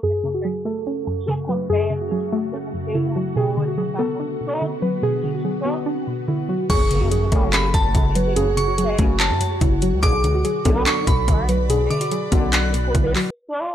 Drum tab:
CC |----------------|----------------|----------------|----------------|
HH |----------------|----------------|----------------|----------------|
CP |----------------|----------------|----------------|----------------|
BD |----------------|----------------|----------------|----------------|

CC |x---------------|----------------|----------------|----------------|
HH |x-x-x-x-x-x-x-x-|x-x-x-x-x-x-x-x-|x-x-x-x-x-x-x-x-|x-xxx-x-x-x-x-o-|
CP |--------x-------|--------x-------|--------x-------|--------x-----x-|
BD |o-----o---o-o---|------o-----o---|o-----o---o-o---|------o-----o---|